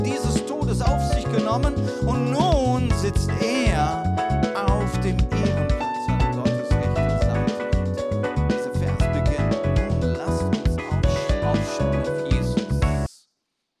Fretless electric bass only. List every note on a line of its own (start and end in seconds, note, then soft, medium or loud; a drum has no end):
0.24 0.33 D2 medium
0.62 0.80 B1 medium
0.87 1.06 C#2 medium
1.26 1.35 C#3 medium
1.51 1.60 B2 medium
1.76 1.86 G#2 medium
2.02 2.11 C#2 medium
2.15 2.33 C#3 medium
2.40 2.49 C#3 medium
2.65 2.74 B2 medium
2.78 2.87 F1 medium
2.90 3.09 F#1 medium
3.16 3.35 F#1 medium
3.67 3.85 C#2 medium
3.93 muted fretless electric bass stroke soft
4.05 4.14 F#2 medium
4.30 4.39 C#2 medium
4.68 4.87 B1 medium
4.94 5.22 B1 medium
5.32 5.41 A1 medium
5.45 5.63 F#1 medium
6.08 6.17 B1 medium
6.20 6.39 B2 medium
6.46 6.56 B2 medium
6.71 6.81 G#1 medium
6.84 6.94 F#1 medium
6.97 7.16 G#1 loud
7.22 7.41 G#1 medium
7.73 7.92 F#2 medium
7.99 muted fretless electric bass stroke soft
8.11 8.21 G#2 medium
8.37 8.46 D2 medium
8.75 8.94 F#1 medium
9.00 9.28 E1 medium
9.39 9.48 G#1 medium
9.65 9.74 F#1 medium
9.90 9.99 E1 medium
10.03 10.12 E2 loud
10.28 10.37 E2 medium
10.41 10.50 F#2 medium
10.66 10.75 E2 medium
10.91 11.01 F#1 medium
11.04 11.13 E1 medium
11.42 11.61 G#1 medium
11.80 11.99 C#2 medium
12.31 12.50 B1 medium
12.70 12.79 C#2 medium
12.83 12.95 D2 medium
12.95 13.05 C#2 medium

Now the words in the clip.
dieses Todes auf sich genommen und nun sitzt er auf dem Ehrenplatz an Gottes rechter Seite. Und dieser Vers beginnt, nun lasst uns aufschauen auf Jesus.